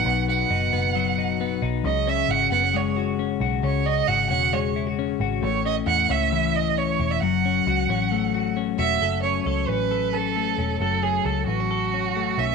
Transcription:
X:1
M:4/4
L:1/16
Q:1/4=134
K:F#dor
V:1 name="Violin"
f2 f12 z2 | d2 e2 f2 f2 c2 z6 | c2 d2 f2 f2 c2 z6 | c2 d2 f2 e4 d2 c3 e |
f12 z2 e2- | [K:F#m] e2 c2 c2 B4 A6 | A2 G2 A2 F8 e2 |]
V:2 name="Clean electric guitar"
[B,,F,B,D]2 B,2 D2 B,2 F,2 D2 B,2 D2 | C,2 C2 E F B, C G,2 F2 C2 F2 | C,2 C2 F2 C2 G,2 E F C2 F2 | A,,2 C2 E2 C2 E,2 E2 C2 E2 |
F,2 C2 F2 C2 A,2 F2 C2 F2 | [K:F#m] [F,,A]2 C2 A2 C2 A2 C2 A,2 C2 | [F,,A]2 C2 A2 B, C A2 C2 A,2 C2 |]
V:3 name="Picked electric bass" clef=bass
B,,,4 F,,,2 F,,,8 B,,,2 | C,,4 G,,,2 F,,,8 B,,,2 | C,,4 G,,,2 E,,,8 G,,,2 | A,,,4 E,,2 C,,8 E,,,2 |
F,,,4 C,,2 A,,,8 E,,,2 | [K:F#m] F,,,4 C,,2 A,,,8 E,,,2 | F,,,4 C,,2 A,,,8 B,,,2 |]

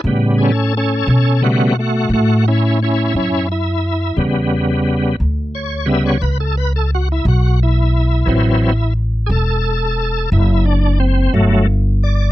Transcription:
X:1
M:12/8
L:1/16
Q:3/8=59
K:Amix
V:1 name="Tonewheel organ"
z2 [C^GA]2 [CA]2 [CA]2 [A,F]2 [A,F]2 [A,F]2 [CE]2 [CE]2 [CE]2 E4 | z8 c2 e c B A B A F E F2 E4- | E4 z2 [^GA]6 E2 D2 =C2 [F,A,]2 z2 d2 |]
V:2 name="Tonewheel organ" clef=bass
[C,G,B,]2 z6 [C,G,B,]2 z12 z2 | [C,G,B,]6 z4 [C,G,B,]2 z12 | [E,F,=C]2 z16 z6 |]
V:3 name="Upright bass" clef=bass
A,,6 B,,6 A,,6 F,,6 | E,,6 D,,6 C,,6 B,,,6 | A,,,6 E,,,6 F,,,6 G,,,6 |]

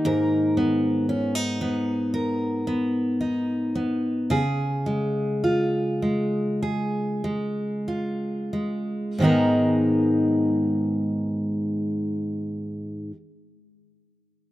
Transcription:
X:1
M:4/4
L:1/16
Q:1/4=49
K:G#m
V:1 name="Steel-string acoustic guitar"
[G,,A]2 B,2 C D B,2 A2 B,2 D2 B,2 | [C,G]2 G,2 ^E2 G,2 G2 G,2 E2 G,2 | [G,,D,G,B,DA]16 |]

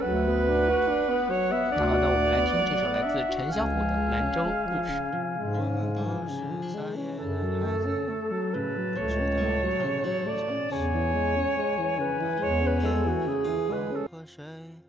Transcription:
X:1
M:4/4
L:1/16
Q:1/4=69
K:C#phr
V:1 name="Clarinet"
f16 | g12- g2 z2 | a16 | g12- g2 z2 |]
V:2 name="Alto saxophone"
B6 c e d6 e2 | ^e12 z4 | A6 B2 c6 d2 | c6 B2 c B A F G2 B A |]
V:3 name="Tenor saxophone" clef=bass
F, B, D F D B, F, B, D F D B, F, B, D F | C, ^E, G, C G, E, C, E, G, C G, E, C, E, G, C | C, F, A, C A, F, C, F, A, C A, F, C, F, A, C | C, E, G, C G, E, C, E, G, C G, E, C, E, G, C |]
V:4 name="Bass clarinet" clef=bass
D,,4 z4 D,,4 z4 | C,,4 z4 G,,4 z4 | F,,4 z4 C,,4 z4 | E,,4 z4 E,,4 z4 |]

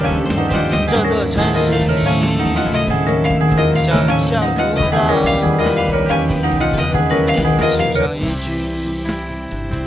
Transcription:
X:1
M:6/4
L:1/8
Q:1/4=178
K:Ebm
V:1 name="Violin"
a z2 g e z4 e f z | a z2 g e z2 f z e f z | a z2 g e z2 f z e f z | a z2 g e z2 f z e f z |]
V:2 name="Marimba"
f z g e z g B z g B z d | f z g e z g B z g B z d | f z g e z g B z g B z d | f z g e z g B z g B z d |]
V:3 name="Grand piano"
D z E F z A D z A F z B | D z E F z A D z A F z B | D z E F z A D z A F z B | D z E F z A D z A F z B |]
V:4 name="Harp" clef=bass
[D,E,F,G,A,B,] F, A,2 D,2 G,2 E, B, F, D, | G, F, A,2 D, E, G,2 E, B, F, D, | G, F, A,2 D, E, G,2 E, B, F, D, | G, F, A, F, D, E, G,2 E, B, F, D, |]
V:5 name="Cello" clef=bass
E,,12- | E,,12- | E,,12- | E,,12 |]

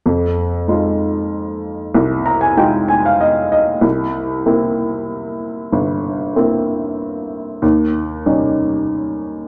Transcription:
X:1
M:3/4
L:1/16
Q:1/4=95
K:Fm
V:1 name="Upright piano"
z12 | z2 b a g2 a f e2 e2 | z12 | z12 |
z12 |]
V:2 name="Upright piano"
F,,4 [A,EF]8 | C,,4 [A,EF]8 | C,,4 [B,C=E]8 | G,,,4 [B,C=E]8 |
E,,4 [G,DE]8 |]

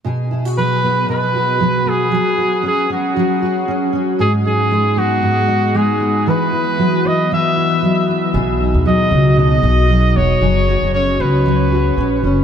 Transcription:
X:1
M:4/4
L:1/16
Q:"Swing 16ths" 1/4=116
K:B
V:1 name="Trumpet"
z4 B4 B6 G2- | G4 G2 F8 z2 | G2 G4 F6 G4 | B6 d2 e6 z2 |
z4 d4 d6 c2- | c4 c2 B8 z2 |]
V:2 name="Steel-string acoustic guitar"
[B,,G]2 E F F,2 B,2 B,,2 F2 F,2 B,2 | [F,G]2 F2 C2 C2 F,2 F2 C2 C2 | [G,,G]2 D2 G,2 B,2 G,,2 D2 G,2 B,2 | [E,B]2 E2 F,2 B,2 E,2 E2 F,2 B,2 |
[B,,G]2 D2 F,2 B,2 B,,2 D2 F,2 B,2 | [F,G]2 F2 C2 C2 F,2 F2 C2 C2 |]
V:3 name="Upright bass" clef=bass
z16 | z16 | z16 | z16 |
B,,,3 D,,3 C,,4 B,,,4 E,,,2 | F,,,3 F,,,3 C,,6 A,,,2 F,,,2 |]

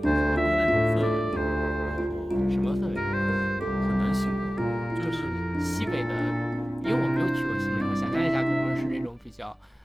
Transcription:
X:1
M:7/8
L:1/16
Q:1/4=92
K:Cmix
V:1 name="Oboe"
c2 e4 d2 c4 z2 | z4 B c3 G6 | B8 A4 z2 | B2 c4 d2 e4 z2 |]
V:2 name="Kalimba"
D2 F2 F2 A2 G4 F2 | F2 G2 G2 B2 A4 G2 | F2 E4 D2 F2 D2 C2 | E2 D4 C2 E2 D2 C2 |]
V:3 name="Cello" clef=bass
D,,2 z2 A,,4 D,,6 | C,,2 z2 G,,4 C,,6 | B,,2 z2 F,,4 B,,6 | C,2 z2 G,,4 C,6 |]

